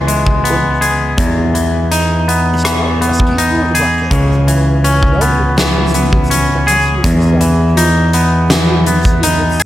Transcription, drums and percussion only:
0.08 closed hi-hat soft
0.27 kick medium
0.45 closed hi-hat medium
0.82 closed hi-hat soft
1.18 kick medium
1.18 closed hi-hat medium
1.55 closed hi-hat soft
1.92 closed hi-hat medium
2.29 closed hi-hat soft
2.65 cross-stick medium
2.65 closed hi-hat medium
3.02 closed hi-hat soft
3.20 kick medium
3.38 closed hi-hat medium
3.75 closed hi-hat soft
4.11 kick medium
4.11 closed hi-hat medium
4.48 closed hi-hat soft
4.84 closed hi-hat medium
5.03 kick medium
5.21 closed hi-hat soft
5.58 snare medium
5.58 closed hi-hat medium
5.94 closed hi-hat soft
6.13 kick medium
6.31 closed hi-hat medium
6.68 closed hi-hat soft
7.04 kick medium
7.04 closed hi-hat medium
7.41 closed hi-hat soft
7.77 closed hi-hat medium
8.13 closed hi-hat soft
8.50 snare medium
8.50 closed hi-hat medium
8.86 closed hi-hat soft
9.05 kick medium
9.23 closed hi-hat medium

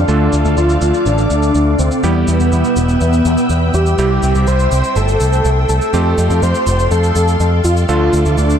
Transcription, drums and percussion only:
0.08 cabasa soft
0.33 cabasa medium
0.45 cabasa soft
0.57 cabasa soft
0.69 cabasa soft
0.82 cabasa medium
0.94 cabasa soft
1.06 cabasa soft
1.18 cabasa soft
1.30 cabasa medium
1.43 cabasa soft
1.55 cabasa soft
1.79 cabasa medium
1.91 cabasa soft
2.03 cabasa soft
2.28 cabasa medium
2.40 cabasa soft
2.52 cabasa soft
2.64 cabasa soft
2.77 cabasa medium
2.89 cabasa soft
3.01 cabasa soft
3.13 cabasa soft
3.25 cabasa medium
3.37 cabasa soft
3.50 cabasa soft
3.74 cabasa medium
3.86 cabasa soft
3.98 cabasa soft
4.23 cabasa medium
4.35 cabasa soft
4.47 cabasa soft
4.59 cabasa soft
4.72 cabasa medium
4.84 cabasa soft
4.96 cabasa soft
5.08 cabasa soft
5.20 cabasa medium
5.33 cabasa soft
5.45 cabasa soft
5.69 cabasa medium
5.81 cabasa soft
5.94 cabasa soft
6.18 cabasa medium
6.30 cabasa soft
6.43 cabasa soft
6.55 cabasa soft
6.67 cabasa medium
6.79 cabasa soft
6.91 cabasa soft
7.03 cabasa soft
7.16 cabasa medium
7.28 cabasa soft
7.40 cabasa soft
7.65 cabasa medium
7.77 cabasa soft
7.89 cabasa soft
8.13 cabasa medium
8.26 cabasa soft
8.38 cabasa soft
8.50 cabasa soft

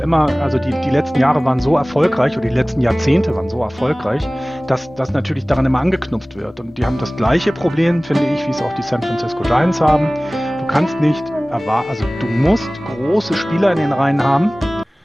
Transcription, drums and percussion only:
0.28 cross-stick medium
0.28 closed hi-hat soft
0.71 closed hi-hat soft
1.15 closed hi-hat soft
1.58 kick medium
1.58 closed hi-hat medium
2.02 closed hi-hat soft
2.45 closed hi-hat soft
2.89 cross-stick medium
2.89 closed hi-hat medium
3.32 closed hi-hat soft
3.76 closed hi-hat soft
4.19 kick medium
4.19 closed hi-hat medium
4.63 closed hi-hat soft
5.07 closed hi-hat soft
5.51 kick medium
5.51 cross-stick medium
5.51 closed hi-hat medium
5.95 closed hi-hat soft
6.38 closed hi-hat soft
6.81 kick medium
6.81 crash medium
7.25 kick medium
7.25 closed hi-hat soft
7.70 closed hi-hat soft
8.13 snare medium
8.13 closed hi-hat medium
8.57 closed hi-hat soft
9.01 closed hi-hat soft
9.44 kick medium
9.44 closed hi-hat medium
9.88 kick medium
9.88 closed hi-hat medium
10.31 closed hi-hat soft
10.74 snare medium
10.74 closed hi-hat medium
11.17 closed hi-hat soft
11.59 closed hi-hat soft
12.02 kick medium
12.02 closed hi-hat medium
12.45 kick medium
12.45 closed hi-hat soft
12.88 closed hi-hat soft
13.31 snare medium
13.31 closed hi-hat medium
13.74 closed hi-hat soft
14.17 closed hi-hat soft
14.60 kick medium
14.60 closed hi-hat medium

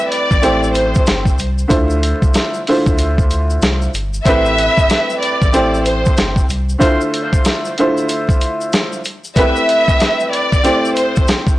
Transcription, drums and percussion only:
0.12 closed hi-hat medium
0.31 kick medium
0.31 shaker medium
0.43 closed hi-hat medium
0.43 shaker medium
0.63 shaker medium
0.75 closed hi-hat medium
0.75 shaker medium
0.95 kick medium
0.95 shaker medium
1.06 snare loud
1.06 closed hi-hat medium
1.06 shaker medium
1.25 kick medium
1.25 shaker soft
1.38 closed hi-hat medium
1.38 shaker medium
1.58 shaker medium
1.70 kick loud
1.70 closed hi-hat loud
1.70 shaker medium
1.90 shaker medium
2.03 closed hi-hat medium
2.22 kick medium
2.22 shaker medium
2.34 snare loud
2.34 closed hi-hat loud
2.34 shaker medium
2.54 shaker medium
2.67 open hi-hat medium
2.86 kick loud
2.86 shaker medium
2.98 closed hi-hat medium
2.98 shaker medium
3.18 kick medium
3.18 shaker medium
3.30 closed hi-hat medium
3.30 shaker medium
3.50 shaker medium
3.62 snare loud
3.62 closed hi-hat medium
3.62 shaker medium
3.82 shaker soft
3.94 closed hi-hat medium
3.94 shaker soft
4.14 shaker medium
4.26 kick loud
4.26 closed hi-hat loud
4.26 shaker medium
4.46 shaker medium
4.58 closed hi-hat medium
4.78 kick medium
4.78 shaker medium
4.90 snare loud
4.90 closed hi-hat loud
4.90 shaker medium
5.10 shaker soft
5.23 closed hi-hat medium
5.42 kick medium
5.42 shaker medium
5.54 closed hi-hat medium
5.54 shaker medium
5.74 shaker medium
5.86 closed hi-hat medium
5.86 shaker medium
6.05 kick medium
6.05 shaker medium
6.17 snare loud
6.17 closed hi-hat medium
6.17 shaker medium
6.36 kick medium
6.36 shaker soft
6.49 closed hi-hat medium
6.49 shaker soft
6.69 shaker medium
6.81 kick loud
6.81 closed hi-hat loud
6.81 shaker medium
7.01 shaker medium
7.14 closed hi-hat medium
7.33 kick loud
7.33 shaker medium
7.45 snare loud
7.45 closed hi-hat loud
7.45 shaker medium
7.65 shaker soft
7.78 closed hi-hat medium
7.97 shaker medium
8.09 closed hi-hat medium
8.09 shaker medium
8.29 kick loud
8.29 shaker medium
8.41 closed hi-hat medium
8.41 shaker medium
8.61 shaker medium
8.73 snare loud
8.73 closed hi-hat medium
8.73 shaker medium
8.92 shaker soft
9.04 closed hi-hat medium
9.04 shaker medium
9.24 shaker medium
9.36 kick loud
9.36 closed hi-hat loud
9.36 shaker medium
9.56 shaker medium
9.69 closed hi-hat medium
9.88 kick medium
9.88 shaker medium
10.00 snare loud
10.00 closed hi-hat loud
10.00 shaker medium
10.20 shaker soft
10.33 closed hi-hat medium
10.52 kick medium
10.52 shaker medium
10.64 closed hi-hat medium
10.64 shaker medium
10.85 shaker medium
10.96 closed hi-hat medium
10.96 shaker medium
11.16 kick loud
11.16 shaker medium
11.28 snare loud
11.28 closed hi-hat medium
11.28 shaker medium
11.47 kick medium
11.47 shaker soft

